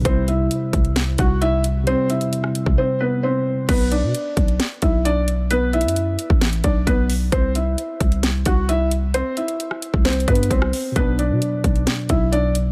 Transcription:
<<
  \new Staff \with { instrumentName = "Felt piano" } { \time 4/4 \key b \phrygian \tempo 4 = 132 <c' c''>8 <e' e''>4. r8 <fis' fis''>8 <e' e''>8 r8 | <c' c''>8 <e' e''>4. <c' c''>8 <b b'>8 <c' c''>4 | <b b'>8 <d' d''>4. r8 <e' e''>8 <d' d''>8 r8 | <b b'>8 <e' e''>4. r8 <d' d''>8 <b b'>8 r8 |
<c' c''>8 <e' e''>4. r8 <fis' fis''>8 <e' e''>8 r8 | <c' c''>8 <e' e''>4. <c' c''>8 <b b'>8 <c' c''>4 | <b b'>8 <d' d''>4. r8 <e' e''>8 <d' d''>8 r8 | }
  \new Staff \with { instrumentName = "Tine electric piano" } { \clef bass \time 4/4 \key b \phrygian <c g e'>1 | <c g c'>1 | r1 | r1 |
r1 | r1 | <b, fis d'>1 | }
  \new Staff \with { instrumentName = "808-style bass" } { \clef bass \time 4/4 \key b \phrygian c,4 r8 c,4 c,4.~ | c,16 r4. c,16 r2 | b,,8. b,16 r8 b,,8 r8 b,,4.~ | b,,8. fis,8. r16 a,,8. b,,8 b,,4 |
c,4 r8 c,4 c,4.~ | c,16 r4. c,8. g,8 c,8 r8 | b,,8. b,16 r8 b,,8 r8 b,,4. | }
  \new DrumStaff \with { instrumentName = "Drums" } \drummode { \time 4/4 <hh bd>8 hh8 hh8 <hh bd>16 hh16 <hh sn>8 <hh bd>8 hh8 hh8 | hh8 hh16 hh16 hh16 ss16 hh16 bd16 r4 r4 | <cymc hh bd>8 hh8 hh8 <hh bd>16 hh16 <hh sn>8 <hh bd>8 hh8 hh8 | \tuplet 3/2 { hh16 r16 r16 hh16 hh16 hh16 } hh8 hh16 bd16 <hh sn>16 hh16 <hh bd>8 <hh bd>8 hho8 |
<hh bd>8 hh8 hh8 <hh bd>16 hh16 <hh sn>8 <hh bd>8 hh8 hh8 | hh8 hh16 hh16 hh16 ss16 hh16 bd16 \tuplet 3/2 { <hh sn>16 hh16 hh16 <hh bd>16 hh16 hh16 } <hh bd>16 ss16 hho8 | <hh bd>8 hh8 hh8 <hh bd>16 hh16 <hh sn>8 <hh bd>8 hh8 hh8 | }
>>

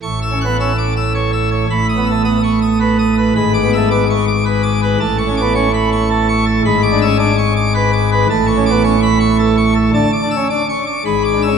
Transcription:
<<
  \new Staff \with { instrumentName = "Pipe organ" } { \time 3/4 \key a \major \tempo 4 = 109 \tuplet 3/2 { cis'''8 e'''8 fis'''8 e'''8 d'''8 e'''8 cis''8 e'''8 cis''8 } | \tuplet 3/2 { b''8 dis'''8 e'''8 dis'''8 cis'''8 dis'''8 b'8 dis'''8 b'8 } | \tuplet 3/2 { b''8 d'''8 e'''8 d'''8 cis'''8 d'''8 b'8 d'''8 b'8 } | \tuplet 3/2 { a''8 cis'''8 d'''8 cis'''8 b''8 cis'''8 a'8 cis'''8 a'8 } |
\tuplet 3/2 { b''8 d'''8 e'''8 d'''8 cis'''8 d'''8 b'8 d'''8 b'8 } | \tuplet 3/2 { a''8 cis'''8 d'''8 cis'''8 b''8 cis'''8 a'8 cis'''8 a'8 } | \tuplet 3/2 { a''8 d'''8 e'''8 d'''8 cis'''8 d'''8 b''8 d'''8 e'''8 } | }
  \new Staff \with { instrumentName = "Pipe organ" } { \time 3/4 \key a \major << { a,8 cis'16 b16 cis'16 r4. r16 | a,8 b16 a16 b16 r4. r16 | gis,8 b16 a16 b16 r4. r16 | a,8 cis'16 b16 cis'16 r4. r16 |
gis,8 d'16 cis'16 d'16 r4. r16 | a,8 cis'16 b16 cis'16 r4. r16 | d16 r16 d'16 cis'16 d'16 r8. gis,8 d'16 cis'16 | } \\ { a,,2. | a,,2. | gis,,2. | a,,2. |
gis,,2. | a,,2. | d,16 r4. r16 gis,,4 | } >> }
>>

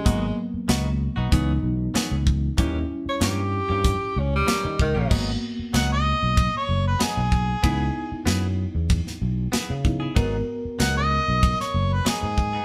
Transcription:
<<
  \new Staff \with { instrumentName = "Harmonica" } { \time 4/4 \key gis \minor \tempo 4 = 95 r1 | r1 | r4 fis''16 dis''4 cis''8 b'16 gis'4~ | gis'4 r2. |
r4 fis''16 dis''4 cis''8 b'16 gis'4 | }
  \new Staff \with { instrumentName = "Clean electric guitar" } { \time 4/4 \key gis \minor <dis b dis' fis'>16 r8. <dis b dis' fis'>16 r8 <b dis' fis'>16 <e b cis' gis'>16 r8. <e b cis' gis'>16 r8. | <e ais cis' g'>16 r8. <e ais cis' g'>16 r8 <ais cis' g'>16 r4 <e ais cis' g'>16 r8 <ais cis' g'>16 | <fis b dis' gis'>16 r8. <fis b dis' gis'>16 r4. r16 <fis b dis' gis'>16 r8. | <b e' gis'>16 r8. <b e' gis'>16 r4. r16 <b e' gis'>16 r8 <e' gis'>16 |
<fis b dis' gis'>16 r8. <fis b dis' gis'>16 r4. r16 <fis b dis' gis'>16 r8 <b dis' gis'>16 | }
  \new Staff \with { instrumentName = "Reed electric piano" } { \time 4/4 \key gis \minor <fis ais b>2 <e b dis'>2 | <g cis' e'>1 | <ais b fis'>1 | <b dis' e'>2.~ <b dis' e'>8 <b dis' e'>8 |
<b fis' ais'>1 | }
  \new Staff \with { instrumentName = "Tenor saxophone" } { \time 4/4 \key gis \minor gis8 r2. r8 | r8. cis''16 g'4. cis'16 g8. dis8 | r1 | r1 |
r1 | }
  \new Staff \with { instrumentName = "Fretless electric bass" } { \clef bass \time 4/4 \key gis \minor gis,,8 r8 cis,8. b,,16 cis,8 b,,8 r16 cis,8. | dis,8 r8 g,8. g,8 r16 cis,8 r16 dis16 cis,16 ais,,16 | gis,,8 r8 cis,8. b,,8 r16 fis,,8 r16 b,,8. | cis,8 r8 fis,8. e,8 r16 b,,8 r16 cis8. |
gis,,8 r8 cis,8. b,,8 r16 fis,,8 r16 gis,8. | }
  \new DrumStaff \with { instrumentName = "Drums" } \drummode { \time 4/4 <hh bd>4 <hh sn>4 <hh bd>4 <hh sn>8 bd8 | <hh bd>4 <hh sn>4 <hh bd>4 <hh sn>8 bd8 | <cymc bd>4 <rb sn>4 <bd rb>4 <rb sn>8 bd8 | <bd rb>4 <rb sn>4 <bd rb>16 sn8. <rb sn>8 bd8 |
<bd rb>4 <rb sn>4 <bd rb>16 sn8. <rb sn>8 bd8 | }
>>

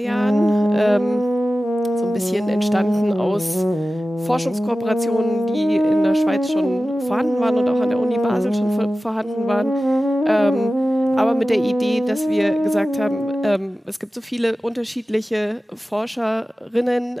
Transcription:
\new Staff \with { instrumentName = "French horn" } { \time 3/4 \key gis \minor \tempo 4 = 81 gis4 b4 ais8. fis16 | gis4 fis16 e16 fis16 dis16 e8. gis16 | ais4 dis'4 cis'16 dis'16 b16 cis'16 | b4. ais16 fis16 gis8. r16 |
ais8 cis'16 bis16 cis'16 dis'16 cis'16 ais16 bis4 | b4 dis'4 cis'4 | }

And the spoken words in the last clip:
Jahren. Ähm, so ein bisschen entstanden aus Forschungskooperationen, die in der Schweiz schon vorhanden waren und auch an der Uni Basel schon vorhanden waren. Ähm, aber mit der Idee, dass wir gesagt haben, ähm, es gibt so viele unterschiedliche Forscherinnen